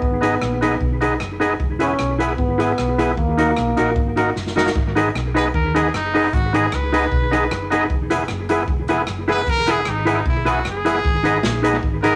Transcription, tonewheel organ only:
0.21 0.35 B3 medium
0.21 0.35 D#4 medium
0.21 0.35 G#4 loud
0.61 0.74 B3 medium
0.61 0.75 D#4 medium
0.61 0.75 G#4 medium
1.01 1.14 B3 medium
1.01 1.14 D#4 medium
1.01 1.15 G#4 loud
1.40 1.53 B3 medium
1.40 1.54 D#4 medium
1.40 1.54 G#4 loud
1.80 1.93 B3 medium
1.80 1.93 E4 medium
1.80 1.94 G#4 loud
2.19 2.32 B3 medium
2.19 2.33 E4 medium
2.19 2.33 G#4 medium
2.59 2.72 B3 loud
2.59 2.72 E4 medium
2.59 2.73 G#4 loud
2.98 3.12 B3 medium
2.98 3.12 E4 medium
2.98 3.12 G#4 loud
3.38 3.51 A#3 medium
3.38 3.51 D#4 medium
3.38 3.51 F#4 medium
3.77 3.90 A#3 medium
3.77 3.90 D#4 medium
3.77 3.91 F#4 loud
4.17 4.30 A#3 medium
4.17 4.30 D#4 medium
4.17 4.30 F#4 loud
4.56 4.69 A#3 medium
4.56 4.70 D#4 medium
4.56 4.70 F#4 loud
4.95 5.09 B3 medium
4.95 5.09 D#4 medium
4.95 5.09 G#4 loud
5.34 5.48 B3 loud
5.34 5.48 D#4 medium
5.34 5.48 G#4 medium
5.75 5.88 B3 loud
5.75 5.88 D#4 medium
5.75 5.88 G#4 loud
6.14 6.27 B3 loud
6.14 6.27 D#4 medium
6.14 6.27 G#4 loud
6.53 6.66 B3 medium
6.53 6.67 D#4 medium
6.53 6.67 G#4 loud
6.93 7.06 B3 medium
6.93 7.06 D#4 medium
6.93 7.06 G#4 loud
7.31 7.44 B3 medium
7.31 7.45 D#4 medium
7.31 7.45 G#4 loud
7.70 7.84 B3 loud
7.70 7.84 D#4 medium
7.70 7.84 G#4 loud
8.10 8.23 B3 medium
8.10 8.24 E4 medium
8.10 8.24 G#4 loud
8.49 8.62 B3 medium
8.49 8.63 E4 medium
8.49 8.63 G#4 loud
8.89 9.02 B3 loud
8.89 9.02 E4 medium
8.89 9.03 G#4 loud
9.28 9.41 B3 loud
9.28 9.41 E4 medium
9.28 9.42 G#4 loud
9.67 9.80 B3 medium
9.67 9.80 E4 medium
9.67 9.81 G#4 loud
10.06 10.20 B3 medium
10.06 10.20 E4 medium
10.06 10.20 G#4 loud
10.45 10.59 B3 medium
10.45 10.59 E4 medium
10.45 10.59 G#4 loud
10.85 10.98 B3 loud
10.85 10.99 E4 medium
10.85 10.99 G#4 loud
11.24 11.38 B3 medium
11.24 11.38 D#4 medium
11.24 11.38 G#4 loud
11.63 11.77 B3 medium
11.63 11.77 D#4 medium
11.63 11.77 G#4 loud
12.03 12.15 B3 medium
12.03 12.15 D#4 medium
12.03 12.15 G#4 loud

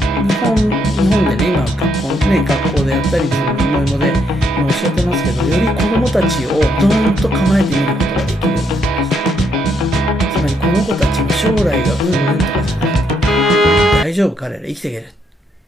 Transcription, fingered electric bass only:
0.02 0.25 C#2 medium
0.56 0.70 B1 medium
0.84 1.08 C#2 medium
1.11 1.35 C#2 medium
1.55 2.02 C#2 medium
2.10 muted fingered electric bass stroke soft
2.21 2.69 C#2 medium
2.76 3.00 C#2 medium
3.05 3.18 C#2 medium
3.32 3.69 C#3 medium
3.75 3.86 C#2 medium
3.88 4.01 G#1 medium
4.15 4.42 B1 medium
4.42 4.66 C#2 medium
4.97 5.11 B1 medium
5.25 5.49 C#2 medium
5.52 5.76 C#2 medium
5.95 6.42 C#2 medium
6.50 muted fingered electric bass stroke soft
6.63 7.10 C#2 medium
7.17 7.41 C#2 medium
7.46 7.59 C#2 medium
7.73 8.10 C#3 medium
8.15 8.26 C#2 medium
8.28 8.41 G#1 medium
8.55 8.83 B1 medium
8.83 9.07 C#2 medium
9.38 9.51 B1 loud
9.64 9.88 C#2 medium
9.93 10.16 C#2 medium
10.36 10.83 C#2 medium
10.92 muted fingered electric bass stroke soft
11.02 11.50 C#2 loud
11.57 11.81 C#2 medium
11.85 11.99 C#2 medium
12.12 12.49 C#3 medium
12.55 12.65 C#2 medium
12.66 12.80 G#1 loud
12.95 13.08 B1 medium
13.23 13.36 C#2 loud
13.49 muted fingered electric bass stroke soft
13.64 13.88 F#2 medium
13.92 14.03 C#2 medium

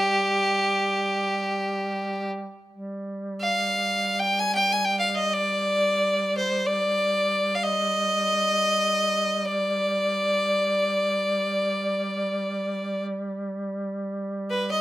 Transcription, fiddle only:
0.00 2.29 G4 medium
3.41 4.21 F5 medium
4.19 4.41 G5 medium
4.39 4.54 G#5 medium
4.55 4.74 G5 medium
4.72 4.86 G#5 medium
4.85 4.99 G5 medium
4.99 5.09 F5 medium
5.09 5.16 F5 soft
5.15 5.35 D#5 medium
5.33 6.37 D5 medium
6.37 6.67 C5 medium
6.66 7.57 D5 medium
7.55 7.65 F5 soft
7.63 9.46 D#5 medium
9.45 13.05 D5 medium
14.50 14.68 B4 medium
14.71 14.80 D#5 medium

